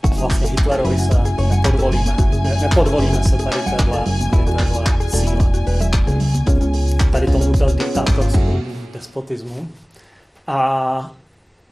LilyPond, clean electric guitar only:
\new Staff \with { instrumentName = "Clean electric guitar" } { \time 4/4 \key fis \minor \tempo 4 = 112 fis'16 gis'16 r8. a'16 b'16 fis'16 r16 gis'16 cis''16 fis''16 r16 a'16 r8 | fis'16 gis'16 r8. a'16 b'16 fis'16 r16 gis'16 cis''16 fis''16 r16 a'16 r8 | e'16 fis'16 r8. gis'16 a'16 e'16 r16 fis'16 b'16 e''16 r16 gis'16 r8 | cis'16 cis'16 r8. eis'16 eis'16 cis'16 r16 cis'16 b16 cis'16 r16 eis'16 fis'8 |
r1 | }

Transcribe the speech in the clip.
vlastně Hitlerovi se nepodvolíme. Ne, nepodvolíme se tady téhle, tady téhle síle. Tady tomu diktátorskému despotismu. A